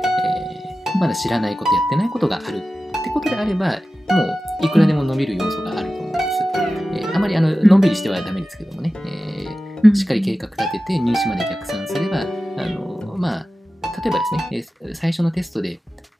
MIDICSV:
0, 0, Header, 1, 3, 480
1, 0, Start_track
1, 0, Key_signature, 1, "minor"
1, 0, Tempo, 808625
1, 41, Time_signature, 4, 2, 24, 8
1, 8619, End_track
2, 0, Start_track
2, 0, Title_t, "Resonator guitar played with a steel bar"
2, 0, Program_c, 0, 25
2, 22, Note_on_c, 0, 78, 95
2, 488, Note_off_c, 0, 78, 0
2, 511, Note_on_c, 0, 81, 96
2, 973, Note_off_c, 0, 81, 0
2, 982, Note_on_c, 0, 83, 97
2, 1744, Note_off_c, 0, 83, 0
2, 1746, Note_on_c, 0, 81, 91
2, 1936, Note_on_c, 0, 75, 95
2, 1955, Note_off_c, 0, 81, 0
2, 2406, Note_off_c, 0, 75, 0
2, 2430, Note_on_c, 0, 78, 85
2, 2744, Note_off_c, 0, 78, 0
2, 2746, Note_on_c, 0, 75, 87
2, 3078, Note_off_c, 0, 75, 0
2, 3078, Note_on_c, 0, 74, 87
2, 3196, Note_off_c, 0, 74, 0
2, 3203, Note_on_c, 0, 75, 91
2, 3642, Note_off_c, 0, 75, 0
2, 3644, Note_on_c, 0, 77, 62
2, 3672, Note_off_c, 0, 77, 0
2, 3675, Note_on_c, 0, 78, 91
2, 3880, Note_off_c, 0, 78, 0
2, 3883, Note_on_c, 0, 74, 87
2, 4174, Note_on_c, 0, 71, 74
2, 4185, Note_off_c, 0, 74, 0
2, 4645, Note_on_c, 0, 74, 88
2, 4670, Note_off_c, 0, 71, 0
2, 4826, Note_off_c, 0, 74, 0
2, 4845, Note_on_c, 0, 75, 75
2, 5593, Note_off_c, 0, 75, 0
2, 6283, Note_on_c, 0, 81, 96
2, 6594, Note_off_c, 0, 81, 0
2, 6615, Note_on_c, 0, 79, 84
2, 6765, Note_off_c, 0, 79, 0
2, 6767, Note_on_c, 0, 76, 78
2, 6920, Note_off_c, 0, 76, 0
2, 6939, Note_on_c, 0, 74, 81
2, 7087, Note_off_c, 0, 74, 0
2, 7094, Note_on_c, 0, 74, 97
2, 7554, Note_off_c, 0, 74, 0
2, 8213, Note_on_c, 0, 81, 89
2, 8362, Note_off_c, 0, 81, 0
2, 8378, Note_on_c, 0, 83, 80
2, 8525, Note_off_c, 0, 83, 0
2, 8540, Note_on_c, 0, 81, 84
2, 8619, Note_off_c, 0, 81, 0
2, 8619, End_track
3, 0, Start_track
3, 0, Title_t, "Steel-string acoustic guitar"
3, 0, Program_c, 1, 25
3, 0, Note_on_c, 1, 63, 59
3, 0, Note_on_c, 1, 66, 74
3, 30, Note_on_c, 1, 47, 76
3, 478, Note_off_c, 1, 47, 0
3, 511, Note_on_c, 1, 51, 67
3, 803, Note_off_c, 1, 63, 0
3, 805, Note_on_c, 1, 62, 55
3, 959, Note_off_c, 1, 51, 0
3, 990, Note_on_c, 1, 42, 61
3, 1283, Note_on_c, 1, 57, 53
3, 1439, Note_off_c, 1, 42, 0
3, 1467, Note_on_c, 1, 51, 67
3, 1468, Note_off_c, 1, 66, 0
3, 1470, Note_on_c, 1, 66, 69
3, 1918, Note_off_c, 1, 51, 0
3, 1935, Note_off_c, 1, 57, 0
3, 1948, Note_on_c, 1, 47, 76
3, 2398, Note_off_c, 1, 47, 0
3, 2422, Note_on_c, 1, 51, 63
3, 2440, Note_off_c, 1, 62, 0
3, 2726, Note_on_c, 1, 63, 61
3, 2876, Note_off_c, 1, 51, 0
3, 2908, Note_on_c, 1, 42, 64
3, 3208, Note_on_c, 1, 57, 59
3, 3359, Note_off_c, 1, 42, 0
3, 3394, Note_on_c, 1, 51, 72
3, 3395, Note_off_c, 1, 66, 0
3, 3398, Note_on_c, 1, 66, 66
3, 3842, Note_off_c, 1, 51, 0
3, 3857, Note_off_c, 1, 63, 0
3, 3858, Note_off_c, 1, 57, 0
3, 3879, Note_on_c, 1, 40, 80
3, 3883, Note_on_c, 1, 52, 60
3, 3887, Note_on_c, 1, 55, 65
3, 3891, Note_off_c, 1, 66, 0
3, 3892, Note_on_c, 1, 62, 67
3, 3894, Note_on_c, 1, 66, 69
3, 4324, Note_off_c, 1, 40, 0
3, 4349, Note_off_c, 1, 52, 0
3, 4356, Note_on_c, 1, 52, 65
3, 4648, Note_off_c, 1, 62, 0
3, 4655, Note_on_c, 1, 62, 60
3, 4803, Note_off_c, 1, 52, 0
3, 4822, Note_off_c, 1, 62, 0
3, 4827, Note_off_c, 1, 66, 0
3, 4836, Note_on_c, 1, 47, 72
3, 4846, Note_off_c, 1, 55, 0
3, 5283, Note_off_c, 1, 47, 0
3, 5311, Note_on_c, 1, 50, 67
3, 5608, Note_off_c, 1, 50, 0
3, 5611, Note_on_c, 1, 51, 59
3, 5800, Note_on_c, 1, 40, 75
3, 5802, Note_off_c, 1, 51, 0
3, 6245, Note_off_c, 1, 40, 0
3, 6281, Note_on_c, 1, 52, 59
3, 6574, Note_on_c, 1, 62, 56
3, 6725, Note_off_c, 1, 52, 0
3, 6758, Note_on_c, 1, 47, 64
3, 7060, Note_on_c, 1, 55, 60
3, 7203, Note_off_c, 1, 47, 0
3, 7250, Note_on_c, 1, 52, 70
3, 7253, Note_on_c, 1, 66, 72
3, 7688, Note_off_c, 1, 52, 0
3, 7699, Note_off_c, 1, 62, 0
3, 7705, Note_off_c, 1, 66, 0
3, 7723, Note_on_c, 1, 45, 73
3, 8164, Note_off_c, 1, 45, 0
3, 8215, Note_on_c, 1, 52, 66
3, 8503, Note_on_c, 1, 59, 59
3, 8619, Note_off_c, 1, 52, 0
3, 8619, Note_off_c, 1, 55, 0
3, 8619, Note_off_c, 1, 59, 0
3, 8619, End_track
0, 0, End_of_file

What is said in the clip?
えーまだ知らないこと、やってないことがあるってことであれば、もういくらでも伸びる要素があると思うんです。えーあまりあのん。のんびりしてはダメですけどもね、えーしっかり計画立てて入試まで逆算すれば、あのまあ、例えばですね、えー最初のテストで、